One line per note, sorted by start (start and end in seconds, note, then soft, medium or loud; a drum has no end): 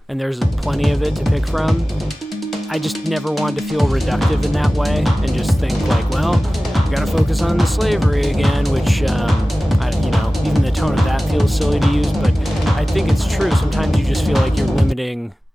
0.42 kick loud
0.42 closed hi-hat loud
0.42 ride medium
0.52 0.61 G#1 medium
0.52 closed hi-hat medium
0.63 0.71 G#1 loud
0.63 closed hi-hat medium
0.63 ride medium
0.73 0.82 G#1 medium
0.73 closed hi-hat medium
0.84 kick loud
0.84 snare loud
0.84 closed hi-hat medium
0.84 ride medium
0.94 1.03 G#1 medium
0.94 closed hi-hat medium
1.05 1.13 G#1 loud
1.05 closed hi-hat medium
1.05 ride medium
1.16 1.24 G#1 medium
1.16 closed hi-hat medium
1.26 kick loud
1.26 closed hi-hat loud
1.26 ride medium
1.37 1.45 G#1 medium
1.37 snare soft
1.37 closed hi-hat medium
1.47 1.56 F#1 loud
1.47 closed hi-hat medium
1.47 ride medium
1.58 1.66 G#1 medium
1.58 closed hi-hat medium
1.68 kick loud
1.68 snare loud
1.68 closed hi-hat loud
1.68 ride medium
1.79 1.87 G#1 medium
1.79 snare soft
1.79 closed hi-hat medium
1.89 1.98 G#1 medium
1.89 closed hi-hat medium
1.89 ride medium
2.00 2.08 G#1 medium
2.00 snare soft
2.00 closed hi-hat medium
2.11 closed hi-hat loud
2.11 ride medium
2.21 2.26 D#4 medium
2.21 closed hi-hat medium
2.21 ride soft
2.32 2.37 G#3 medium
2.32 closed hi-hat medium
2.32 ride medium
2.42 2.48 D#4 medium
2.42 closed hi-hat medium
2.53 2.56 G#3 medium
2.53 snare loud
2.53 closed hi-hat medium
2.53 ride medium
2.63 closed hi-hat medium
2.73 2.79 D#4 medium
2.73 snare medium
2.73 closed hi-hat medium
2.73 ride medium
2.84 2.90 G#3 medium
2.84 snare medium
2.84 closed hi-hat medium
2.95 3.00 D#4 medium
2.95 closed hi-hat loud
2.95 ride medium
3.06 3.09 G#3 medium
3.06 closed hi-hat medium
3.06 ride soft
3.16 closed hi-hat medium
3.16 ride medium
3.27 3.32 D#4 medium
3.27 closed hi-hat soft
3.37 3.43 G#3 medium
3.37 snare loud
3.37 closed hi-hat loud
3.37 ride medium
3.48 3.53 D#4 medium
3.48 closed hi-hat medium
3.58 3.62 G#3 medium
3.58 closed hi-hat medium
3.58 ride medium
3.69 snare medium
3.69 closed hi-hat medium
3.79 3.83 G#3 medium
3.79 kick loud
3.79 closed hi-hat loud
3.79 crash medium
3.79 ride medium
3.90 3.99 G#1 medium
3.90 closed hi-hat medium
3.90 mid tom medium
4.00 4.09 G#1 loud
4.00 4.06 D#4 medium
4.00 open hi-hat loud
4.00 ride medium
4.11 4.20 G#1 medium
4.11 4.17 G#3 medium
4.11 closed hi-hat medium
4.21 4.27 D#4 medium
4.21 kick loud
4.21 snare loud
4.21 clap loud
4.21 closed hi-hat loud
4.21 mid tom medium
4.21 ride medium
4.32 4.41 G#1 medium
4.32 4.36 G#3 medium
4.32 closed hi-hat medium
4.43 4.51 G#1 loud
4.43 open hi-hat loud
4.43 ride medium
4.54 4.62 G#1 loud
4.54 4.59 D#4 medium
4.54 closed hi-hat medium
4.54 mid tom medium
4.64 4.69 G#3 medium
4.64 kick loud
4.64 closed hi-hat loud
4.64 ride medium
4.74 4.83 G#1 medium
4.74 4.80 D#4 medium
4.74 snare soft
4.74 closed hi-hat medium
4.85 4.94 F#1 medium
4.85 4.88 G#3 medium
4.85 mid tom medium
4.85 open hi-hat loud
4.85 ride medium
4.96 5.04 G#1 medium
4.96 closed hi-hat medium
5.06 5.12 D#4 medium
5.06 kick loud
5.06 snare loud
5.06 clap loud
5.06 closed hi-hat loud
5.06 ride medium
5.17 5.25 G#1 medium
5.17 5.22 G#3 medium
5.17 snare soft
5.17 closed hi-hat medium
5.17 mid tom medium
5.27 5.36 G#1 loud
5.27 5.33 D#4 medium
5.27 open hi-hat loud
5.27 ride medium
5.38 5.46 G#1 medium
5.38 5.41 G#3 medium
5.38 snare soft
5.38 closed hi-hat medium
5.48 kick loud
5.48 closed hi-hat loud
5.48 mid tom medium
5.48 ride medium
5.59 5.68 F#1 medium
5.59 5.64 D#4 medium
5.59 closed hi-hat medium
5.59 ride soft
5.70 5.78 G#1 loud
5.70 5.75 G#3 medium
5.70 snare medium
5.70 open hi-hat loud
5.70 ride medium
5.75 snare medium
5.75 ride medium
5.79 5.89 G#1 medium
5.79 5.86 D#4 medium
5.79 snare medium
5.79 closed hi-hat medium
5.79 mid tom medium
5.79 ride medium
5.85 snare medium
5.85 ride medium
5.90 5.94 G#3 medium
5.90 kick loud
5.90 snare loud
5.90 clap loud
5.90 closed hi-hat medium
5.90 ride medium
6.02 6.10 G#1 medium
6.02 closed hi-hat medium
6.12 6.20 G#1 loud
6.12 6.17 D#4 medium
6.12 snare medium
6.12 mid tom medium
6.12 open hi-hat loud
6.12 ride medium
6.22 6.31 G#1 medium
6.22 6.28 G#3 medium
6.22 snare medium
6.22 closed hi-hat medium
6.33 6.38 D#4 medium
6.33 kick loud
6.33 snare loud
6.33 closed hi-hat medium
6.33 ride medium
6.44 6.52 B1 medium
6.44 6.47 G#3 medium
6.44 clap soft
6.44 mid tom medium
6.44 open hi-hat medium
6.54 6.63 B1 loud
6.54 open hi-hat loud
6.54 ride medium
6.65 6.73 B1 medium
6.65 6.70 D#4 medium
6.65 snare loud
6.65 closed hi-hat medium
6.65 ride medium
6.75 6.81 G#3 medium
6.75 kick loud
6.75 clap loud
6.75 closed hi-hat loud
6.75 mid tom medium
6.86 6.94 F#1 medium
6.86 6.91 D#4 medium
6.86 closed hi-hat medium
6.86 ride medium
6.96 7.05 F#1 loud
6.96 7.00 G#3 medium
6.96 open hi-hat loud
6.96 ride medium
7.07 7.15 F#1 medium
7.07 snare medium
7.07 closed hi-hat medium
7.07 mid tom medium
7.18 7.23 D#4 medium
7.18 kick loud
7.18 closed hi-hat loud
7.18 ride medium
7.28 7.37 G#1 medium
7.28 7.33 G#3 medium
7.28 closed hi-hat medium
7.39 7.47 G#1 loud
7.39 7.44 D#4 medium
7.39 mid tom medium
7.39 open hi-hat loud
7.39 ride medium
7.49 7.58 G#1 medium
7.49 7.52 G#3 medium
7.49 closed hi-hat medium
7.60 kick loud
7.60 snare loud
7.60 clap loud
7.60 closed hi-hat loud
7.60 ride medium
7.70 7.79 G#1 medium
7.70 7.76 D#4 medium
7.70 closed hi-hat medium
7.70 mid tom medium
7.81 7.89 G#1 loud
7.81 7.86 G#3 medium
7.81 open hi-hat loud
7.81 ride medium
7.92 8.00 G#1 medium
7.92 7.97 D#4 medium
7.92 closed hi-hat medium
8.02 8.05 G#3 medium
8.02 kick loud
8.02 closed hi-hat medium
8.02 mid tom medium
8.02 ride medium
8.13 8.21 G#1 medium
8.13 snare soft
8.13 closed hi-hat medium
8.23 8.32 F#1 medium
8.23 8.28 D#4 medium
8.23 open hi-hat loud
8.23 ride medium
8.34 8.42 G#1 medium
8.34 8.39 G#3 medium
8.34 closed hi-hat medium
8.34 mid tom medium
8.44 8.50 D#4 medium
8.44 kick loud
8.44 snare loud
8.44 clap loud
8.44 closed hi-hat medium
8.44 ride medium
8.55 8.63 G#1 medium
8.55 8.58 G#3 medium
8.55 snare medium
8.55 closed hi-hat medium
8.65 8.74 G#1 loud
8.65 mid tom medium
8.65 open hi-hat loud
8.65 ride medium
8.76 8.84 G#1 medium
8.76 8.81 D#4 medium
8.76 snare soft
8.76 closed hi-hat medium
8.86 8.92 G#3 medium
8.86 kick loud
8.86 closed hi-hat medium
8.86 ride medium
8.97 9.06 F#1 medium
8.97 9.02 D#4 medium
8.97 closed hi-hat medium
8.97 mid tom medium
8.97 ride soft
9.07 9.16 G#1 loud
9.07 9.11 G#3 medium
9.07 open hi-hat loud
9.07 ride medium
9.18 9.27 G#1 medium
9.18 closed hi-hat soft
9.28 9.34 D#4 medium
9.28 kick loud
9.28 snare loud
9.28 clap loud
9.28 closed hi-hat medium
9.28 mid tom medium
9.28 ride medium
9.39 9.48 G#1 medium
9.39 9.45 G#3 medium
9.39 closed hi-hat medium
9.50 9.58 G#1 loud
9.50 9.55 D#4 medium
9.50 snare soft
9.50 open hi-hat loud
9.50 ride medium
9.60 9.69 G#1 medium
9.60 9.64 G#3 medium
9.60 snare medium
9.60 closed hi-hat medium
9.60 mid tom medium
9.71 kick loud
9.71 closed hi-hat medium
9.71 ride medium
9.82 9.90 B1 medium
9.82 9.87 D#4 medium
9.82 open hi-hat medium
9.82 ride soft
9.92 10.01 G#1 loud
9.92 9.98 G#3 medium
9.92 mid tom medium
9.92 open hi-hat loud
9.92 ride medium
10.03 10.11 G#1 medium
10.03 10.08 D#4 medium
10.03 closed hi-hat soft
10.13 10.17 G#3 medium
10.13 kick loud
10.13 snare loud
10.13 clap loud
10.13 closed hi-hat medium
10.13 ride medium
10.24 10.32 G#1 medium
10.24 closed hi-hat medium
10.24 mid tom medium
10.34 10.43 G#1 loud
10.34 10.40 D#4 medium
10.34 open hi-hat loud
10.34 ride medium
10.45 10.53 G#1 medium
10.45 10.50 G#3 medium
10.45 snare medium
10.45 closed hi-hat medium
10.56 10.59 G#3 medium
10.56 kick loud
10.56 closed hi-hat medium
10.56 ride medium
10.66 10.75 G#1 medium
10.66 closed hi-hat medium
10.66 mid tom medium
10.77 10.85 G#1 loud
10.77 10.82 D#4 medium
10.77 open hi-hat loud
10.77 ride medium
10.87 10.96 G#1 loud
10.87 10.93 G#3 medium
10.87 closed hi-hat soft
10.98 11.03 D#4 medium
10.98 kick loud
10.98 snare loud
10.98 clap loud
10.98 closed hi-hat medium
10.98 mid tom medium
10.98 ride medium
11.09 11.17 G#1 medium
11.09 11.12 G#3 medium
11.09 closed hi-hat soft
11.19 11.27 G#1 loud
11.19 open hi-hat loud
11.19 ride medium
11.30 11.38 G#1 medium
11.30 11.35 D#4 medium
11.30 closed hi-hat medium
11.30 mid tom medium
11.40 11.45 G#3 medium
11.40 kick loud
11.40 closed hi-hat medium
11.40 ride medium
11.51 11.59 G#1 medium
11.51 11.56 D#4 medium
11.51 snare soft
11.51 closed hi-hat soft
11.61 11.70 F#1 loud
11.61 11.64 G#3 medium
11.61 mid tom medium
11.61 open hi-hat loud
11.61 ride medium
11.72 11.80 G#1 medium
11.72 closed hi-hat soft
11.82 11.88 D#4 medium
11.82 kick loud
11.82 snare loud
11.82 clap loud
11.82 closed hi-hat medium
11.82 ride medium
11.93 12.01 G#1 medium
11.93 11.98 G#3 medium
11.93 snare soft
11.93 closed hi-hat soft
11.93 mid tom medium
12.03 12.12 G#1 loud
12.03 12.09 D#4 medium
12.03 open hi-hat loud
12.03 ride medium
12.14 12.22 G#1 loud
12.14 12.17 G#3 medium
12.14 snare medium
12.14 closed hi-hat soft
12.24 kick loud
12.24 closed hi-hat medium
12.24 mid tom medium
12.24 ride medium
12.35 12.44 F#1 medium
12.35 12.41 D#4 medium
12.35 closed hi-hat medium
12.35 ride soft
12.45 12.54 G#1 loud
12.45 12.51 G#3 medium
12.45 snare medium
12.45 open hi-hat loud
12.45 ride medium
12.51 snare medium
12.51 ride medium
12.56 12.65 G#1 medium
12.56 12.62 D#4 medium
12.56 snare medium
12.56 closed hi-hat soft
12.56 mid tom medium
12.56 ride medium
12.61 snare medium
12.61 ride medium
12.67 12.70 G#3 medium
12.67 kick loud
12.67 snare loud
12.67 clap loud
12.67 closed hi-hat medium
12.67 ride medium
12.78 12.86 G#1 medium
12.78 closed hi-hat soft
12.88 12.96 G#1 loud
12.88 12.93 D#4 medium
12.88 snare medium
12.88 mid tom medium
12.88 open hi-hat loud
12.88 ride medium
12.99 13.07 G#1 medium
12.99 13.04 G#3 medium
12.99 snare medium
12.99 closed hi-hat soft
13.09 13.14 D#4 medium
13.09 kick loud
13.09 snare medium
13.09 closed hi-hat medium
13.09 ride medium
13.20 13.28 B1 medium
13.20 13.23 G#3 medium
13.20 clap soft
13.20 mid tom medium
13.20 open hi-hat medium
13.30 13.39 B1 loud
13.30 open hi-hat loud
13.30 ride medium
13.41 13.49 B1 medium
13.41 13.46 D#4 medium
13.41 snare loud
13.41 closed hi-hat soft
13.41 ride medium
13.51 13.57 G#3 medium
13.51 kick loud
13.51 clap loud
13.51 closed hi-hat medium
13.51 mid tom medium
13.62 13.70 F#1 medium
13.62 13.67 D#4 medium
13.62 closed hi-hat medium
13.62 ride medium
13.72 13.81 F#1 loud
13.72 13.76 G#3 medium
13.72 open hi-hat loud
13.72 ride medium
13.83 13.91 F#1 medium
13.83 snare medium
13.83 closed hi-hat soft
13.83 mid tom medium
13.94 13.99 D#4 medium
13.94 kick loud
13.94 closed hi-hat medium
13.94 ride medium
14.04 14.13 G#1 medium
14.04 14.10 G#3 medium
14.04 closed hi-hat medium
14.15 14.23 G#1 loud
14.15 14.20 D#4 medium
14.15 mid tom medium
14.15 open hi-hat loud
14.15 ride medium
14.25 14.34 G#1 medium
14.25 14.29 G#3 medium
14.25 closed hi-hat soft
14.35 kick loud
14.35 snare loud
14.35 clap loud
14.35 closed hi-hat medium
14.35 ride medium
14.47 14.55 G#1 medium
14.47 14.52 D#4 medium
14.47 closed hi-hat medium
14.47 mid tom medium
14.57 14.65 G#1 medium
14.57 14.62 G#3 medium
14.57 open hi-hat loud
14.57 ride medium
14.68 14.76 G#1 loud
14.68 14.73 D#4 medium
14.68 closed hi-hat medium
14.78 14.81 G#3 medium
14.78 kick loud
14.78 closed hi-hat medium
14.78 mid tom medium
14.78 ride medium
14.89 14.93 G#1 medium
14.89 snare soft
14.89 closed hi-hat medium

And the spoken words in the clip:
and there's plenty of it to pick from. I just never wanted to feel reductive in that way and just think mm-hmm. like, well, we got to focus on the slavery again, which, um, I, you know, even the tone of that feels silly to use, but I think it's true. Sometimes you just feel like you're limiting